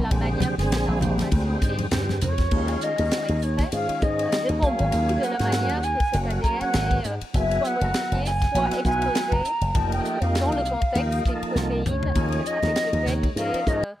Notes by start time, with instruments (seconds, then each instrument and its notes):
0.10 slap bass A#1, tonewheel organ D3 G#3 C4 G4, kick, ride
0.40 muted slap bass stroke, hi-hat pedal, ride, high conga, low conga
0.58 slap bass G#1, tonewheel organ D3 G#3 C4 G#4, snare, ride
0.71 slap bass A#1, snare, ride
0.88 slap bass A#1
1.00 tonewheel organ D3 G#3 C4 G4, hi-hat pedal, ride, low conga
1.18 snare, ride, high conga
1.31 slap bass D2, kick, ride, high conga
1.62 slap bass G#2, kick, hi-hat pedal, ride
1.78 ride, high conga
1.91 slap bass G2, tonewheel organ D3 G#3 C4 G4, snare, ride, low conga
2.09 snare, high conga
2.21 slap bass F2, tonewheel organ C4 A#4, flute C#5, hi-hat pedal, ride, low conga
2.38 kick, snare, ride
2.51 slap bass D#2, tonewheel organ D#3 G#3 C#4 F4, kick, crash
2.68 ride
2.81 flute D#5, hi-hat pedal
2.98 slap bass D#2, tonewheel organ D#3 G#3 C#4 F4, ride
3.11 snare, hi-hat pedal, ride
3.28 slap bass D#2, ride
3.42 tonewheel organ C#4 D#4, flute C#5, hi-hat pedal
3.59 kick, snare, ride
3.72 slap bass G#2, tonewheel organ D#3 G#3 C#4 F4, flute F5, hi-hat pedal, ride
3.89 muted slap bass stroke, ride
4.02 slap bass G#2, tonewheel organ D#3 G#3 C#4 D#4, flute D#5, kick, hi-hat pedal
4.19 ride
4.32 snare, hi-hat pedal, ride
4.49 slap bass D#2, ride
4.62 tonewheel organ F#3 A#3 C#4 G#4, flute F5, kick, hi-hat pedal
4.79 slap bass G#1, ride
4.92 slap bass D#2, hi-hat pedal, ride
5.09 ride
5.23 flute F#5, hi-hat pedal
5.39 slap bass G#2, tonewheel organ F#3 A#3 C#4 G#4, snare, ride
5.52 snare, hi-hat pedal, ride
5.69 slap bass D#2, ride
5.82 tonewheel organ C#4 G#4, flute G#5, hi-hat pedal
6.00 kick, ride
6.12 slap bass F#1, tonewheel organ F#3 A#3 C#4 F#4, hi-hat pedal, ride
6.30 ride
6.43 tonewheel organ F#3 A#3 C#4 G#4, flute A#5, kick, hi-hat pedal
6.61 flute F#5, muted slap bass stroke, ride
6.74 slap bass G#1, snare, hi-hat pedal, ride
6.91 kick, ride
7.04 slap bass G#2, tonewheel organ C#4 G#4, hi-hat pedal
7.21 muted slap bass stroke, ride
7.33 slap bass F#1, tonewheel organ F#3 B3 E4 G#4, flute E5, kick, hi-hat pedal, ride
7.51 ride
7.64 flute F#5, hi-hat pedal
7.81 slap bass F#1, tonewheel organ F#3 B3 E4 A#4, ride
7.94 snare, hi-hat pedal, ride
8.12 slap bass F#1, ride
8.25 tonewheel organ E4 B4, flute G#5, snare, hi-hat pedal
8.42 kick, snare, ride
8.54 slap bass A#1, tonewheel organ F#3 B3 E4 F#4, hi-hat pedal, ride
8.71 snare, ride
8.85 slap bass B1, tonewheel organ F#3 B3 E4 F#4, flute G#5, kick, hi-hat pedal
9.02 ride
9.15 snare, hi-hat pedal, ride
9.32 slap bass F#1, flute A#5, kick, ride
9.45 tonewheel organ E4 A#4, hi-hat pedal
9.61 slap bass F#1, ride
9.74 slap bass F1, tonewheel organ F3 A#3 D#4 G4, flute A5, kick, hi-hat pedal, ride
9.92 flute G5, ride
10.05 hi-hat pedal
10.22 slap bass F2, tonewheel organ F3 A#3 D#4 G4, flute F5, ride
10.35 snare, hi-hat pedal, ride
10.52 slap bass C2, ride
10.65 tonewheel organ D#4 G4, hi-hat pedal
10.82 kick, ride
10.94 slap bass D#2, tonewheel organ F3 A#3 D#4 G4, hi-hat pedal, ride
11.12 ride
11.26 tonewheel organ F3 A#3 D#4 A4, kick, hi-hat pedal
11.42 muted slap bass stroke, ride
11.55 slap bass C2, snare, hi-hat pedal
11.86 slap bass D2, tonewheel organ D#4 G4, flute C#5, hi-hat pedal, mid tom
12.03 floor tom
12.15 slap bass D#2, tonewheel organ F3 C#4 D#4 G#4, kick, hi-hat pedal, ride
12.32 ride
12.46 flute D#5, hi-hat pedal
12.63 slap bass D#2, tonewheel organ F3 C#4 D#4 A#4, snare, ride, high conga
12.76 snare, hi-hat pedal, ride
12.93 slap bass D#2, ride
13.05 tonewheel organ D#4 G#4, flute C#5, snare, hi-hat pedal, low conga
13.23 kick, ride
13.35 slap bass G#2, tonewheel organ F3 C#4 D#4 A#4, flute F5, hi-hat pedal, ride
13.54 muted slap bass stroke, ride
13.66 slap bass G#2, tonewheel organ F3 C#4 D#4 A#4, flute D#5, kick, hi-hat pedal